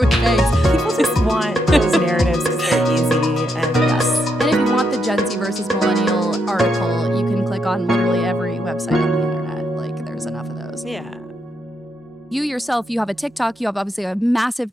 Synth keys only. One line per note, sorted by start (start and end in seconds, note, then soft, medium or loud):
0.00 0.66 A#2 medium
0.00 0.64 A#3 medium
0.00 0.65 F4 medium
0.00 0.66 G#4 medium
0.00 0.65 C#5 loud
0.64 1.47 D#3 medium
0.64 1.48 A#3 medium
0.64 1.48 F4 medium
0.64 1.48 F#4 medium
0.64 1.48 C#5 medium
1.68 2.51 D#3 medium
1.68 2.51 A#3 medium
1.68 2.51 F4 medium
1.68 2.51 F#4 medium
1.68 1.75 C5 medium
1.75 2.55 C#5 medium
2.71 3.54 B2 medium
2.71 3.55 B3 medium
2.71 3.55 D#4 medium
2.71 3.55 A#4 medium
2.71 3.55 C#5 medium
3.74 4.52 B2 medium
3.74 4.52 B3 medium
3.74 4.51 D#4 medium
3.74 4.52 A#4 medium
3.74 3.82 D5 medium
3.82 4.56 D#5 medium
4.52 5.35 G#3 medium
4.52 5.36 D#4 medium
4.52 5.36 F#4 medium
4.52 5.36 A#4 medium
4.52 5.36 B4 loud
5.81 6.59 G#3 medium
5.81 6.59 D#4 medium
5.81 6.59 F#4 medium
5.81 6.59 A#4 medium
5.81 6.60 B4 medium
6.59 7.42 A#2 medium
6.59 7.43 A#3 medium
6.59 7.43 F4 medium
6.59 7.43 G#4 medium
6.59 7.43 C#5 loud
7.88 8.72 A#2 medium
7.88 8.72 A#3 medium
7.88 8.72 F4 medium
7.88 8.72 G#4 medium
7.88 8.72 C#5 medium
8.90 11.94 D#3 medium
8.90 11.95 A#3 medium
8.90 11.96 F4 medium
8.90 11.98 F#4 medium
8.95 11.99 C#5 medium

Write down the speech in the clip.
with bangs. People just want those narratives because they're easy. And Yes. And if you want the Gen Z versus millennial article, you can click on literally every website on the internet. Like there's enough of those. yeah. You yourself, you have a TikTok, you have obviously a massive